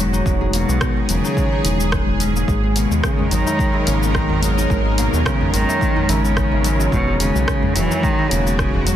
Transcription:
Already playing: E1 D#3 F#3 G#3 B3 D#4 F#4 G#4
0.00 G#2
0.13 D#4, shaker
0.26 E1 G#3 G#4, kick, shaker
0.41 G#4
0.53 B2 A#3, open hi-hat, shaker
0.69 B1 B3, shaker
0.81 D#3, kick, cross-stick, shaker
0.97 D#3
1.09 E1 C#3 F#3, open hi-hat, shaker
1.24 D#4, shaker
1.37 G#3, kick, shaker
1.52 D#4
1.65 E1 D#4, open hi-hat, shaker
1.80 G#3, shaker
1.92 kick, cross-stick, shaker
2.08 E1 G#3
2.20 G#2 C#4, open hi-hat, shaker
2.35 A#3, shaker
2.48 G#1 G#3 D#4 A#4, kick, shaker
2.63 G#4
2.76 B2 A#3, open hi-hat, shaker
2.91 D#2 G#3, shaker
3.04 C#3 D#3, kick, cross-stick, shaker
3.18 G#3, tabla ge
3.31 G#1 D#3 F#3, open hi-hat, shaker
3.46 D#4, tabla na, tabla tin, shaker
3.59 G#3, kick, shaker
3.74 G#4, tabla na, tabla tin
3.87 G#1 C#3 A#3, open hi-hat, shaker
4.02 B3, shaker
4.14 D#3 G#4, kick, cross-stick, shaker
4.29 G#1 G#3, tabla ge
4.42 G#2 F#3, open hi-hat, shaker
4.57 D#4, shaker
4.70 G#1 G#3 C#4, kick, shaker
4.85 G#4
4.98 B2 A#3, open hi-hat, shaker
5.13 D#2 B3, tabla na, shaker
5.26 C#3 D#3, kick, cross-stick, shaker
5.41 D#3, tabla ge
5.54 G#1 D#3 F#3, open hi-hat, shaker
5.68 D#4, tabla na, tabla tin, shaker
5.81 G#3, kick, tabla tin, shaker
5.96 D#4, tabla ge
6.09 G#1 C#3 D#3, open hi-hat, tabla na, tabla tin, shaker
6.24 B3, shaker
6.37 D#3, kick, cross-stick, shaker
6.52 G#1 D#3, tabla tin
6.64 F#3, open hi-hat, tabla na, shaker
6.79 F#4, tabla na, tabla tin, shaker
6.92 E1 B2 G#3 F#4, kick, shaker
7.07 G#4
7.20 C#3 A#3, open hi-hat, shaker
7.35 B1 G#3, shaker
7.48 D#3, kick, cross-stick, shaker
7.63 G#3, tabla ge
7.75 E1 E3 F#3, open hi-hat, shaker
7.90 D#4, tabla na, tabla tin, shaker
8.03 D#3 G#3, kick, shaker
8.18 G#4, tabla na, tabla tin
8.31 E1 C#3 A#3, open hi-hat, shaker
8.46 B3, shaker
8.59 G#4, kick, cross-stick, shaker
8.74 E1 G#3, tabla ge
8.87 G#2 F#3, open hi-hat, shaker

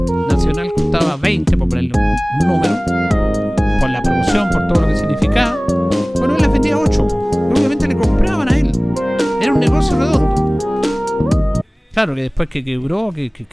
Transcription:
Already playing: F2
0.07 A#4, closed hi-hat
0.30 F2 G#4, kick, closed hi-hat
0.54 closed hi-hat
0.77 D#2, snare, closed hi-hat
1.00 F3, snare, closed hi-hat
1.23 D#2, closed hi-hat
1.47 F2, kick, closed hi-hat
1.71 closed hi-hat
1.94 G#2 G#5, kick, closed hi-hat
2.17 closed hi-hat
2.28 G3 C4 F4 A#4
2.40 F2 G5, closed hi-hat
2.63 G#2 F5, snare, closed hi-hat
2.87 F2 G3 C4 F4 A#4 F5, closed hi-hat
3.10 G#2 D#5, kick, closed hi-hat
3.34 closed hi-hat
3.45 G3 C4 F4 A#4
3.58 G#2 G#5, kick, closed hi-hat
3.81 closed hi-hat
3.92 G3 C4 F4 A#4
4.04 F2 G5, closed hi-hat
4.27 G#2 F5, snare, closed hi-hat
4.50 F2 G3 C4 F4 A#4, closed hi-hat
4.75 G#2 D#5, kick, snare, closed hi-hat
4.99 closed hi-hat
5.09 G3 C4 F4 A#4
5.22 G#2 D#5, kick, closed hi-hat
5.45 snare, closed hi-hat
5.56 G3 C4 F4 A#4 C#5
5.68 F2 C#5, closed hi-hat
5.90 G#2 C5, snare, closed hi-hat
6.14 F2 G3 C4 F4 A#4 C5, closed hi-hat
6.37 G#2 A#4, kick, closed hi-hat
6.63 closed hi-hat
6.73 G3 C4 F4 A#4
6.85 G#2 G#4, kick, closed hi-hat
7.09 closed hi-hat
7.20 G#3 C4 F4 A#4
7.32 F2, closed hi-hat
7.56 G#2, snare, closed hi-hat
7.77 F2 G3 C4 F4 A#4, closed hi-hat
8.03 G#2, kick, snare, closed hi-hat
8.27 closed hi-hat
8.37 G3 C4 F4 A#4
8.50 D#2, kick, closed hi-hat
8.72 A#1 G3 C4 F4 A#4, closed hi-hat
8.96 C5, closed hi-hat
9.19 A#4, snare, closed hi-hat
9.30 G3 C4 F4 A#4
9.42 G#4, closed hi-hat
9.55 D#3
9.64 D#2 G4, kick, closed hi-hat
9.77 G3 C4 F4 A#4
9.88 D#2 F4, snare, closed hi-hat
10.12 D#3 G4, kick, closed hi-hat
10.36 D#2 G3 C4 F4 A#4, closed hi-hat
10.58 G#4, closed hi-hat
10.83 A#4, snare, closed hi-hat
10.95 G3 C4 F4 A#4
11.07 closed hi-hat
11.20 D#2
11.26 D5
11.30 D#5, kick, closed hi-hat
11.42 G3 C4 F4 A#4
11.55 A#1, closed hi-hat

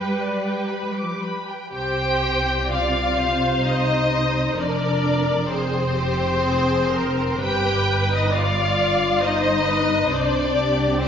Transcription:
Already playing: G3 G4 B4 G5
0.21 D5
0.45 G5
0.70 B5
0.83 G#3
0.94 G3 D6
1.03 F3
1.14 G3
1.21 B5
1.48 G5
1.71 C2 C3 G4 C5 G5
2.68 F4 D5 F5
3.18 C5
3.64 D#4 D#5
4.57 F1 F2 D4 A#4 D5
5.50 C4 G#4 C5
5.94 G4
6.42 G#4
6.91 A#4
7.39 G1 G2 G4 B4 G5
8.10 D#4 D#5
8.32 F4 D5 F5
9.22 D#4 C5 D#5
9.65 B4
10.09 C2 C3 D4 C5 D5
10.53 G4
10.98 C4 C5

